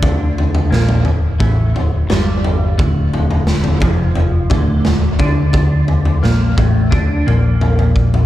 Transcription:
<<
  \new Staff \with { instrumentName = "Clean electric guitar" } { \clef bass \time 4/4 \key d \minor \tempo 4 = 87 d4 bes,8 d,8 a,8 d,8 g,4 | d,4. f,4 d,4 d8~ | d4 bes,8 a,8 d8 bes,4. | }
  \new Staff \with { instrumentName = "Fingered electric bass" } { \clef bass \time 4/4 \key d \minor d,4 bes,,8 d,,8 a,,8 d,,8 g,,4 | d,,4. f,,4 d,,4 d,8~ | d,4 bes,,8 a,,8 d,8 bes,,4. | }
  \new DrumStaff \with { instrumentName = "Drums" } \drummode { \time 4/4 <bd tomfh>8 tomfh16 tomfh16 sn16 tomfh16 tomfh8 <bd tomfh>8 tomfh8 <sn tomfh>8 tomfh8 | <bd tomfh>8 tomfh16 tomfh16 sn16 tomfh16 <bd tomfh>8 tomfh8 <bd tomfh>8 <sn tomfh>8 <bd tomfh>8 | <bd tomfh>8 tomfh16 tomfh16 sn8 <bd tomfh>8 <bd tomfh>8 tomfh8 tomfh16 tomfh16 bd16 tomfh16 | }
>>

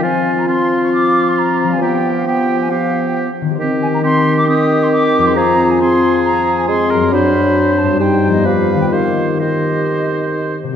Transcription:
<<
  \new Staff \with { instrumentName = "Flute" } { \time 4/4 \key c \minor \tempo 4 = 135 aes''8. bes''16 c'''8. des'''16 d'''8. c'''16 bes''8. aes''16 | g''8. f''16 g''8. aes''16 f''8. g''16 r4 | r8 aes''16 bes''16 c'''8. d'''16 ees'''8. c'''16 d'''8. c'''16 | bes''8. aes''16 c'''4 bes''8. aes''16 c'''4 |
b''4. a''8 \tuplet 3/2 { g''4 ees''8 } f''8. g''16 | f''4 ees''2 r4 | }
  \new Staff \with { instrumentName = "Oboe" } { \time 4/4 \key c \minor f'4 f'2. | g'4 g'4 g'4. r8 | g'4 g'4 g'2 | aes'4 aes'2 aes'8 bes'8 |
c''2 c''4 b'4 | c''4 c''2~ c''8 r8 | }
  \new Staff \with { instrumentName = "Harp" } { \time 4/4 \key c \minor <f c' f' c''>1 | <f d' g' b'>1 | <ees c' g' c''>1 | <f, c' aes' c''>1 |
<fis, c' a' d''>2 <g, c' g' ees''>4 <f, b g' d''>4 | <ees c' g' ees''>1 | }
  \new Staff \with { instrumentName = "Clarinet" } { \time 4/4 \key c \minor c'4 c'2. | b4 b4 b4. r8 | c'4 c'4 c'2 | c'4 c'2 c'4 |
d'2 ees'4 g'4 | g'4 g'2~ g'8 r8 | }
  \new Staff \with { instrumentName = "Bassoon" } { \clef bass \time 4/4 \key c \minor f1 | f2.~ f8 r8 | ees1 | f2. aes4 |
fis2 g4 f4 | ees2.~ ees8 r8 | }
>>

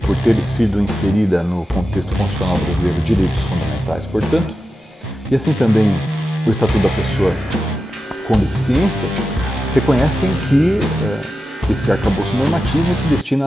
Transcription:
<<
  \new Staff \with { instrumentName = "Distorted electric guitar" } { \clef bass \time 4/4 \key c \minor \tempo 4 = 73 c,8 c,8 ees,16 r8. c,16 c,16 g,16 des,8 ees,8 c,16 | c,8 c,8 ees,16 r8. c,16 c,16 g,16 des,8 ees,8 c,16 | c,8 c,8 ees,16 r8. c,16 c,16 g,8. c,8. | c,8 c,8 ees,16 r8. c,16 c,16 g,8. c,8. | }
  \new Staff \with { instrumentName = "Distorted electric guitar" } { \clef bass \time 4/4 \key c \minor c,8 c,8 ees,16 r8. c,16 c,16 g,16 des,8 ees,8 c,16 | c,8 c,8 ees,16 r8. c,16 c,16 g,16 des,8 ees,8 c,16 | c,8 c,8 ees,16 r8. c,16 c,16 g,8. c,8. | c,8 c,8 ees,16 r8. c,16 c,16 g,8. c,8. | }
  \new Staff \with { instrumentName = "Distorted electric guitar" } { \clef bass \time 4/4 \key c \minor r1 | r1 | c,8 c,8 ees,16 r8. c,16 c,16 g,8. c,8. | c,8 c,8 ees,16 r8. c,16 c,16 g,8. c,8. | }
  \new Staff \with { instrumentName = "Picked electric bass" } { \clef bass \time 4/4 \key c \minor c,,8 c,,8 ees,,16 r8. c,,16 c,,16 g,,16 des,,8 ees,,8 c,,16 | c,,8 c,,8 ees,,16 r2 r8. | c,,8 c,,8 ees,,16 r8. c,,16 c,,16 g,,8. c,,8. | c,,8 c,,8 ees,,16 r8. c,,16 c,,16 g,,8. c,,8. | }
  \new DrumStaff \with { instrumentName = "Drums" } \drummode { \time 4/4 <hho bd>4 <hho sn>4 <hho bd>8 <bd sn>8 <hho sn>16 bd8 bd16 | <hho bd>4 <hho sn>4 r4 r4 | <cymc bd>8 cymr8 <cymr sn>8 cymr8 <bd cymr>8 <bd cymr>8 <cymr sn>16 bd16 cymr8 | <bd cymr>8 cymr8 <cymr sn>8 cymr8 <bd cymr>8 <bd cymr>8 <cymr sn>16 bd16 cymr8 | }
>>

